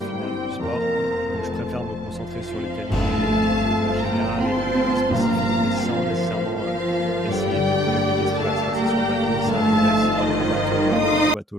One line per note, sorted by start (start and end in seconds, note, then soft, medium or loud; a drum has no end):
0.00 0.56 G1 medium
0.00 0.56 G2 medium
0.00 0.57 G2 medium
0.00 0.63 G2 medium
0.00 0.59 G3 medium
0.00 0.62 G3 soft
0.00 0.63 G3 soft
0.00 0.23 A#3 medium
0.00 1.37 C4 soft
0.00 0.21 E4 medium
0.00 0.63 E4 medium
0.00 0.61 G4 medium
0.00 0.62 C5 medium
0.00 2.14 C5 medium
0.00 0.60 G5 medium
0.00 0.61 G5 medium
0.22 0.60 C4 soft
0.22 0.59 C4 medium
0.22 0.63 E4 soft
0.60 2.67 F1 medium
0.60 2.94 F2 medium
0.60 2.87 F2 soft
0.60 2.12 F2 medium
0.60 1.36 A#3 medium
0.60 2.50 C4 medium
0.60 1.40 A#4 medium
0.60 1.35 A#5 medium
0.98 1.59 C3 soft
0.98 2.94 C3 soft
1.35 2.14 A3 medium
1.35 3.08 C4 soft
1.35 2.00 F4 soft
1.35 2.15 A5 medium
1.39 2.16 A4 medium
1.76 2.53 F4 soft
1.76 2.38 C5 soft
2.13 2.86 F3 medium
2.13 2.88 F3 medium
2.13 2.76 F4 soft
2.13 2.92 F4 medium
2.13 3.46 C5 soft
2.13 2.88 C5 medium
2.13 2.87 F5 medium
2.54 2.91 C4 soft
2.54 3.27 F4 soft
2.89 7.26 G1 medium
2.89 3.98 G2 medium
2.89 5.10 G2 medium
2.89 5.07 G2 medium
2.89 3.09 D#3 medium
2.89 4.01 A3 medium
2.89 4.03 A3 medium
2.89 7.26 F4 medium
2.89 4.03 A4 medium
2.89 4.02 F5 medium
2.89 3.99 A5 loud
2.89 concert bass drum medium
2.89 crash medium
3.09 3.28 F3 medium
3.09 4.74 C4 medium
3.17 3.56 F3 soft
3.27 3.46 A3 medium
3.27 3.64 F4 medium
3.40 3.80 C4 medium
3.46 3.65 C4 medium
3.46 4.37 C5 medium
3.64 3.84 A3 medium
3.64 4.04 F4 medium
3.64 4.56 F4 medium
3.83 4.02 F3 medium
3.83 4.27 C5 medium
3.83 4.18 F5 medium
4.00 4.21 D#3 medium
4.00 4.37 A#3 medium
4.00 4.39 A#3 medium
4.00 4.37 A#4 medium
4.00 4.38 A#5 medium
4.00 7.33 C6 medium
4.04 4.40 G5 medium
4.14 4.53 F4 medium
4.20 4.39 F3 medium
4.20 6.01 F5 medium
4.38 4.57 A3 medium
4.38 5.11 C4 medium
4.38 5.09 C5 medium
4.38 5.82 C5 medium
4.38 4.77 F5 medium
4.38 5.11 C6 medium
4.42 5.13 A5 medium
4.57 4.75 C4 medium
4.57 5.46 F4 medium
4.57 5.00 C5 medium
4.75 4.93 A3 medium
4.75 5.28 C4 medium
4.85 5.10 F4 medium
4.93 7.10 F3 medium
4.93 5.11 F3 medium
5.09 7.25 G2 medium
5.09 6.16 G2 medium
5.09 7.29 G2 medium
5.09 5.28 C3 medium
5.09 5.82 A#3 medium
5.09 5.85 A#4 loud
5.09 5.84 A#5 loud
5.13 5.83 F5 medium
5.29 5.48 F3 medium
5.29 5.73 F3 medium
5.29 6.92 C4 medium
5.47 5.65 A#3 medium
5.47 6.74 F4 medium
5.59 5.98 C4 soft
5.65 5.83 C4 medium
5.82 6.55 F3 medium
5.82 6.39 F3 medium
5.82 6.01 A#3 medium
5.82 6.56 F4 medium
5.82 6.23 F4 medium
5.82 7.33 C5 medium
5.82 6.57 C5 medium
5.82 6.54 F5 medium
6.02 6.20 F3 medium
6.02 6.37 F5 medium
6.07 6.47 A#4 medium
6.20 6.38 C3 medium
6.32 6.71 C5 medium
6.38 6.57 F3 medium
6.38 7.33 F5 medium
6.55 7.28 F3 medium
6.55 6.75 A#3 medium
6.55 7.30 F4 medium
6.55 7.29 C5 medium
6.55 7.28 F5 loud
6.55 6.95 F5 medium
6.75 6.93 C4 medium
6.75 7.33 F4 medium
6.80 7.20 C5 medium
6.93 7.12 A#3 medium
6.93 7.33 C4 medium
7.05 7.30 A#4 medium
7.12 7.33 F3 medium
7.12 7.30 F3 medium
7.28 11.34 G1 medium
7.28 9.42 G2 medium
7.28 9.46 G2 medium
7.28 7.47 D3 medium
7.28 8.39 G3 loud
7.28 8.39 G3 medium
7.28 8.40 G4 medium
7.28 9.44 G4 medium
7.28 8.40 D5 medium
7.28 8.39 G5 loud
7.49 7.92 D3 medium
7.49 7.66 G3 medium
7.49 9.11 D4 medium
7.66 7.85 A3 medium
7.66 8.92 G4 soft
7.78 8.17 D4 medium
7.86 8.03 A#3 medium
8.01 8.22 A3 medium
8.01 8.41 G4 medium
8.01 9.49 D5 medium
8.20 8.40 G3 medium
8.20 8.64 A#4 medium
8.20 8.56 G5 medium
8.36 8.58 D3 medium
8.36 8.75 A3 medium
8.36 8.76 A3 medium
8.36 8.76 A4 medium
8.36 8.74 A5 loud
8.36 9.50 D6 medium
8.41 8.76 F5 medium
8.49 8.89 D5 medium
8.57 8.76 G3 medium
8.57 9.50 G5 medium
8.73 9.47 A#3 loud
8.73 9.48 A#3 loud
8.73 9.22 A#4 medium
8.73 9.50 A#4 medium
8.73 9.13 G5 medium
8.73 9.47 G5 loud
8.73 9.45 A#5 medium
8.78 8.95 A3 medium
8.94 9.13 A#3 medium
8.94 9.50 G4 medium
8.98 9.37 D5 medium
9.12 9.31 A3 medium
9.12 9.50 D4 medium
9.23 9.47 A#4 medium
9.30 9.50 D3 medium
9.30 9.48 G3 medium
9.45 11.34 G2 medium
9.45 10.19 A3 medium
9.45 10.19 A3 loud
9.45 10.22 A4 loud
9.45 10.20 F5 medium
9.45 10.19 A5 loud
9.50 9.65 D#3 medium
9.50 11.34 F4 medium
9.65 9.84 F3 medium
9.65 10.08 F3 medium
9.65 11.28 D#4 medium
9.83 10.02 A3 medium
9.83 11.10 F4 medium
9.93 10.33 D#4 medium
10.02 10.21 C4 medium
10.02 10.92 C5 medium
10.17 10.94 D#3 loud
10.17 10.94 D#4 loud
10.17 10.59 F4 medium
10.17 10.94 C5 medium
10.17 10.93 D#5 loud
10.17 11.34 D#5 medium
10.23 10.40 A3 medium
10.38 10.59 F3 medium
10.38 10.75 F5 medium
10.43 10.84 C5 medium
10.57 10.78 D#3 medium
10.57 11.34 C6 medium
10.68 11.08 D#5 medium
10.76 11.34 F5 medium
10.80 10.96 F3 medium
10.92 11.34 D#4 loud
10.92 11.34 C5 medium
10.92 11.34 D#5 loud
10.92 11.32 F5 medium
10.92 11.34 C6 loud
10.92 11.34 D#6 loud
10.97 11.14 A3 medium
11.11 11.34 F4 medium
11.16 11.32 C4 medium
11.16 11.34 D#5 medium